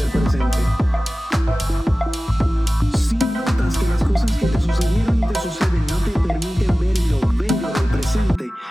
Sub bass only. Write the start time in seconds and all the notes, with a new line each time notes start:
0.13 A1
1.60 G1
1.87 A1
2.28 A1
2.94 E1
3.74 A1
4.42 A1
5.89 G1
6.15 A1
6.56 A1
7.22 E1
8.03 A1